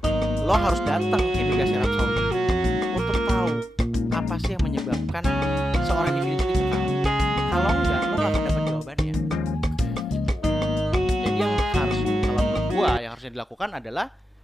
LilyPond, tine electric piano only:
<<
  \new Staff \with { instrumentName = "Tine electric piano" } { \time 4/4 \key gis \dorian \tempo 4 = 92 r1 | r1 | r1 | r2 r8 gis''8 eis''8 dis''8 |
r1 | }
  \new Staff \with { instrumentName = "Tine electric piano" } { \time 4/4 \key gis \dorian <fis ais b dis'>8 r16 <gis ais b gis'>8 r16 <b dis'>16 r16 <fis ais b dis'>16 <fis ais b eis'>16 r16 dis'16 <b, fis ais eis'>8. r16 | <gis ais cis' dis'>8 r16 <gis ais cis' eis'>8 r16 <cis' dis'>16 r16 <gis ais cis' dis'>16 <gis ais cis' dis'>16 r16 <cis' eis'>16 <gis ais cis' dis'>8. r16 | <fis gis b dis'>8 r16 <dis gis b dis'>8 r16 <b eis'>16 r16 <fis gis b cis'>16 <fis gis b cis'>16 r8 <fis gis b cis'>8 <eis gis ais cis'>8~ | <eis gis ais cis'>8 r16 <eis gis ais dis'>8 r16 <ais dis'>16 r16 <eis gis ais cis'>16 <eis gis ais cis'>16 r16 <ais cis'>16 <eis gis ais cis'>8. r16 |
<fis ais b dis'>8 r16 <fis ais b fis'>8 r16 <b dis'>16 r16 <fis ais b dis'>16 <fis ais b dis'>16 r8 <fis ais b dis'>8. r16 | }
>>